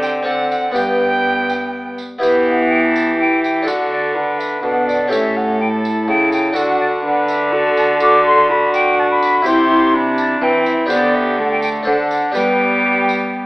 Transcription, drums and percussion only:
0, 0, Header, 1, 2, 480
1, 0, Start_track
1, 0, Tempo, 484262
1, 746, Time_signature, 3, 2, 24, 8
1, 13338, End_track
2, 0, Start_track
2, 0, Title_t, "Drums"
2, 25, Note_on_c, 9, 54, 50
2, 124, Note_off_c, 9, 54, 0
2, 512, Note_on_c, 9, 54, 47
2, 611, Note_off_c, 9, 54, 0
2, 751, Note_on_c, 9, 54, 67
2, 850, Note_off_c, 9, 54, 0
2, 1483, Note_on_c, 9, 54, 47
2, 1582, Note_off_c, 9, 54, 0
2, 1965, Note_on_c, 9, 54, 42
2, 2064, Note_off_c, 9, 54, 0
2, 2209, Note_on_c, 9, 54, 72
2, 2308, Note_off_c, 9, 54, 0
2, 2931, Note_on_c, 9, 54, 57
2, 3030, Note_off_c, 9, 54, 0
2, 3412, Note_on_c, 9, 54, 48
2, 3512, Note_off_c, 9, 54, 0
2, 3645, Note_on_c, 9, 54, 85
2, 3744, Note_off_c, 9, 54, 0
2, 4365, Note_on_c, 9, 54, 54
2, 4464, Note_off_c, 9, 54, 0
2, 4846, Note_on_c, 9, 54, 49
2, 4945, Note_off_c, 9, 54, 0
2, 5080, Note_on_c, 9, 54, 80
2, 5179, Note_off_c, 9, 54, 0
2, 5800, Note_on_c, 9, 54, 52
2, 5899, Note_off_c, 9, 54, 0
2, 6267, Note_on_c, 9, 54, 51
2, 6366, Note_off_c, 9, 54, 0
2, 6501, Note_on_c, 9, 54, 84
2, 6601, Note_off_c, 9, 54, 0
2, 7219, Note_on_c, 9, 54, 55
2, 7318, Note_off_c, 9, 54, 0
2, 7703, Note_on_c, 9, 54, 47
2, 7802, Note_off_c, 9, 54, 0
2, 7934, Note_on_c, 9, 54, 78
2, 8033, Note_off_c, 9, 54, 0
2, 8662, Note_on_c, 9, 54, 60
2, 8761, Note_off_c, 9, 54, 0
2, 9144, Note_on_c, 9, 54, 50
2, 9243, Note_off_c, 9, 54, 0
2, 9377, Note_on_c, 9, 54, 73
2, 9476, Note_off_c, 9, 54, 0
2, 10088, Note_on_c, 9, 54, 56
2, 10187, Note_off_c, 9, 54, 0
2, 10569, Note_on_c, 9, 54, 46
2, 10668, Note_off_c, 9, 54, 0
2, 10804, Note_on_c, 9, 54, 78
2, 10903, Note_off_c, 9, 54, 0
2, 11521, Note_on_c, 9, 54, 58
2, 11620, Note_off_c, 9, 54, 0
2, 12002, Note_on_c, 9, 54, 50
2, 12101, Note_off_c, 9, 54, 0
2, 12239, Note_on_c, 9, 54, 76
2, 12338, Note_off_c, 9, 54, 0
2, 12973, Note_on_c, 9, 54, 56
2, 13072, Note_off_c, 9, 54, 0
2, 13338, End_track
0, 0, End_of_file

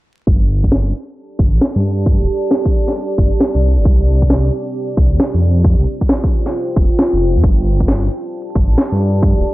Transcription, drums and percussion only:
0, 0, Header, 1, 2, 480
1, 0, Start_track
1, 0, Tempo, 447761
1, 291, Time_signature, 4, 2, 24, 8
1, 10223, End_track
2, 0, Start_track
2, 0, Title_t, "Drums"
2, 290, Note_on_c, 9, 36, 111
2, 397, Note_off_c, 9, 36, 0
2, 685, Note_on_c, 9, 36, 57
2, 769, Note_on_c, 9, 38, 107
2, 793, Note_off_c, 9, 36, 0
2, 876, Note_off_c, 9, 38, 0
2, 1490, Note_on_c, 9, 36, 99
2, 1597, Note_off_c, 9, 36, 0
2, 1730, Note_on_c, 9, 38, 107
2, 1837, Note_off_c, 9, 38, 0
2, 2210, Note_on_c, 9, 36, 116
2, 2317, Note_off_c, 9, 36, 0
2, 2690, Note_on_c, 9, 38, 113
2, 2797, Note_off_c, 9, 38, 0
2, 2845, Note_on_c, 9, 36, 102
2, 2953, Note_off_c, 9, 36, 0
2, 3085, Note_on_c, 9, 38, 59
2, 3192, Note_off_c, 9, 38, 0
2, 3410, Note_on_c, 9, 36, 102
2, 3517, Note_off_c, 9, 36, 0
2, 3649, Note_on_c, 9, 38, 115
2, 3757, Note_off_c, 9, 38, 0
2, 4130, Note_on_c, 9, 36, 118
2, 4237, Note_off_c, 9, 36, 0
2, 4525, Note_on_c, 9, 36, 60
2, 4609, Note_on_c, 9, 38, 117
2, 4632, Note_off_c, 9, 36, 0
2, 4716, Note_off_c, 9, 38, 0
2, 5330, Note_on_c, 9, 36, 106
2, 5437, Note_off_c, 9, 36, 0
2, 5570, Note_on_c, 9, 38, 114
2, 5677, Note_off_c, 9, 38, 0
2, 6050, Note_on_c, 9, 36, 115
2, 6158, Note_off_c, 9, 36, 0
2, 6446, Note_on_c, 9, 36, 59
2, 6530, Note_on_c, 9, 38, 114
2, 6553, Note_off_c, 9, 36, 0
2, 6638, Note_off_c, 9, 38, 0
2, 6686, Note_on_c, 9, 36, 101
2, 6793, Note_off_c, 9, 36, 0
2, 6926, Note_on_c, 9, 38, 59
2, 7033, Note_off_c, 9, 38, 0
2, 7251, Note_on_c, 9, 36, 103
2, 7358, Note_off_c, 9, 36, 0
2, 7490, Note_on_c, 9, 38, 113
2, 7598, Note_off_c, 9, 38, 0
2, 7971, Note_on_c, 9, 36, 115
2, 8078, Note_off_c, 9, 36, 0
2, 8366, Note_on_c, 9, 36, 58
2, 8450, Note_on_c, 9, 38, 111
2, 8473, Note_off_c, 9, 36, 0
2, 8557, Note_off_c, 9, 38, 0
2, 9170, Note_on_c, 9, 36, 100
2, 9277, Note_off_c, 9, 36, 0
2, 9410, Note_on_c, 9, 38, 109
2, 9517, Note_off_c, 9, 38, 0
2, 9890, Note_on_c, 9, 36, 109
2, 9997, Note_off_c, 9, 36, 0
2, 10223, End_track
0, 0, End_of_file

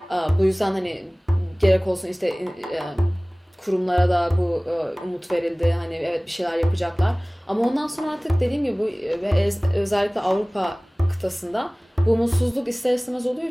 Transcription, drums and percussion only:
0, 0, Header, 1, 2, 480
1, 0, Start_track
1, 0, Tempo, 667408
1, 220, Time_signature, 4, 2, 24, 8
1, 9000, End_track
2, 0, Start_track
2, 0, Title_t, "Darbuka"
2, 90, Note_on_c, 9, 62, 23
2, 162, Note_off_c, 9, 62, 0
2, 207, Note_on_c, 9, 64, 76
2, 279, Note_off_c, 9, 64, 0
2, 331, Note_on_c, 9, 62, 20
2, 403, Note_off_c, 9, 62, 0
2, 445, Note_on_c, 9, 62, 23
2, 517, Note_off_c, 9, 62, 0
2, 581, Note_on_c, 9, 62, 22
2, 653, Note_off_c, 9, 62, 0
2, 694, Note_on_c, 9, 62, 21
2, 766, Note_off_c, 9, 62, 0
2, 924, Note_on_c, 9, 64, 73
2, 996, Note_off_c, 9, 64, 0
2, 1051, Note_on_c, 9, 62, 23
2, 1123, Note_off_c, 9, 62, 0
2, 1171, Note_on_c, 9, 64, 77
2, 1243, Note_off_c, 9, 64, 0
2, 1415, Note_on_c, 9, 62, 23
2, 1487, Note_off_c, 9, 62, 0
2, 1660, Note_on_c, 9, 63, 47
2, 1732, Note_off_c, 9, 63, 0
2, 1774, Note_on_c, 9, 62, 60
2, 1846, Note_off_c, 9, 62, 0
2, 1895, Note_on_c, 9, 63, 67
2, 1967, Note_off_c, 9, 63, 0
2, 2019, Note_on_c, 9, 62, 79
2, 2091, Note_off_c, 9, 62, 0
2, 2146, Note_on_c, 9, 64, 76
2, 2218, Note_off_c, 9, 64, 0
2, 2269, Note_on_c, 9, 62, 25
2, 2341, Note_off_c, 9, 62, 0
2, 2385, Note_on_c, 9, 62, 27
2, 2457, Note_off_c, 9, 62, 0
2, 2498, Note_on_c, 9, 62, 23
2, 2570, Note_off_c, 9, 62, 0
2, 2746, Note_on_c, 9, 62, 23
2, 2818, Note_off_c, 9, 62, 0
2, 2861, Note_on_c, 9, 64, 79
2, 2933, Note_off_c, 9, 64, 0
2, 2987, Note_on_c, 9, 62, 22
2, 3059, Note_off_c, 9, 62, 0
2, 3096, Note_on_c, 9, 64, 78
2, 3168, Note_off_c, 9, 64, 0
2, 3575, Note_on_c, 9, 63, 56
2, 3647, Note_off_c, 9, 63, 0
2, 3812, Note_on_c, 9, 63, 58
2, 3883, Note_off_c, 9, 63, 0
2, 3938, Note_on_c, 9, 62, 20
2, 4010, Note_off_c, 9, 62, 0
2, 4050, Note_on_c, 9, 64, 72
2, 4122, Note_off_c, 9, 64, 0
2, 4177, Note_on_c, 9, 62, 22
2, 4248, Note_off_c, 9, 62, 0
2, 4293, Note_on_c, 9, 62, 24
2, 4365, Note_off_c, 9, 62, 0
2, 4411, Note_on_c, 9, 62, 22
2, 4483, Note_off_c, 9, 62, 0
2, 4656, Note_on_c, 9, 62, 24
2, 4728, Note_off_c, 9, 62, 0
2, 4768, Note_on_c, 9, 64, 80
2, 4840, Note_off_c, 9, 64, 0
2, 4897, Note_on_c, 9, 62, 22
2, 4969, Note_off_c, 9, 62, 0
2, 5026, Note_on_c, 9, 64, 82
2, 5098, Note_off_c, 9, 64, 0
2, 5492, Note_on_c, 9, 63, 59
2, 5564, Note_off_c, 9, 63, 0
2, 5742, Note_on_c, 9, 63, 60
2, 5814, Note_off_c, 9, 63, 0
2, 5853, Note_on_c, 9, 62, 25
2, 5925, Note_off_c, 9, 62, 0
2, 5967, Note_on_c, 9, 64, 90
2, 6039, Note_off_c, 9, 64, 0
2, 6092, Note_on_c, 9, 62, 24
2, 6164, Note_off_c, 9, 62, 0
2, 6212, Note_on_c, 9, 62, 27
2, 6284, Note_off_c, 9, 62, 0
2, 6341, Note_on_c, 9, 62, 26
2, 6413, Note_off_c, 9, 62, 0
2, 6581, Note_on_c, 9, 62, 26
2, 6653, Note_off_c, 9, 62, 0
2, 6699, Note_on_c, 9, 64, 87
2, 6771, Note_off_c, 9, 64, 0
2, 6821, Note_on_c, 9, 62, 26
2, 6893, Note_off_c, 9, 62, 0
2, 6926, Note_on_c, 9, 64, 78
2, 6998, Note_off_c, 9, 64, 0
2, 7413, Note_on_c, 9, 63, 63
2, 7485, Note_off_c, 9, 63, 0
2, 7654, Note_on_c, 9, 63, 69
2, 7726, Note_off_c, 9, 63, 0
2, 7788, Note_on_c, 9, 62, 25
2, 7860, Note_off_c, 9, 62, 0
2, 7907, Note_on_c, 9, 64, 75
2, 7979, Note_off_c, 9, 64, 0
2, 8137, Note_on_c, 9, 62, 27
2, 8209, Note_off_c, 9, 62, 0
2, 8265, Note_on_c, 9, 62, 24
2, 8337, Note_off_c, 9, 62, 0
2, 8387, Note_on_c, 9, 62, 24
2, 8458, Note_off_c, 9, 62, 0
2, 8499, Note_on_c, 9, 62, 25
2, 8571, Note_off_c, 9, 62, 0
2, 8614, Note_on_c, 9, 64, 80
2, 8686, Note_off_c, 9, 64, 0
2, 8746, Note_on_c, 9, 62, 24
2, 8818, Note_off_c, 9, 62, 0
2, 8862, Note_on_c, 9, 64, 79
2, 8934, Note_off_c, 9, 64, 0
2, 9000, End_track
0, 0, End_of_file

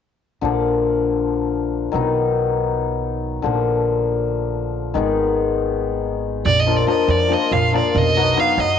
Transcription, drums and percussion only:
0, 0, Header, 1, 2, 480
1, 0, Start_track
1, 0, Tempo, 430416
1, 469, Time_signature, 7, 3, 24, 8
1, 9797, End_track
2, 0, Start_track
2, 0, Title_t, "Darbuka"
2, 7200, Note_on_c, 9, 64, 84
2, 7311, Note_off_c, 9, 64, 0
2, 7446, Note_on_c, 9, 63, 51
2, 7557, Note_off_c, 9, 63, 0
2, 7677, Note_on_c, 9, 63, 62
2, 7787, Note_off_c, 9, 63, 0
2, 7787, Note_on_c, 9, 63, 22
2, 7898, Note_off_c, 9, 63, 0
2, 7902, Note_on_c, 9, 63, 69
2, 8013, Note_off_c, 9, 63, 0
2, 8024, Note_on_c, 9, 63, 24
2, 8136, Note_off_c, 9, 63, 0
2, 8161, Note_on_c, 9, 63, 64
2, 8273, Note_off_c, 9, 63, 0
2, 8396, Note_on_c, 9, 63, 73
2, 8396, Note_on_c, 9, 64, 66
2, 8508, Note_off_c, 9, 63, 0
2, 8508, Note_off_c, 9, 64, 0
2, 8649, Note_on_c, 9, 63, 68
2, 8761, Note_off_c, 9, 63, 0
2, 8871, Note_on_c, 9, 64, 91
2, 8983, Note_off_c, 9, 64, 0
2, 9111, Note_on_c, 9, 63, 62
2, 9223, Note_off_c, 9, 63, 0
2, 9235, Note_on_c, 9, 63, 23
2, 9338, Note_off_c, 9, 63, 0
2, 9338, Note_on_c, 9, 63, 60
2, 9449, Note_off_c, 9, 63, 0
2, 9459, Note_on_c, 9, 63, 22
2, 9568, Note_off_c, 9, 63, 0
2, 9568, Note_on_c, 9, 63, 66
2, 9680, Note_off_c, 9, 63, 0
2, 9700, Note_on_c, 9, 63, 26
2, 9797, Note_off_c, 9, 63, 0
2, 9797, End_track
0, 0, End_of_file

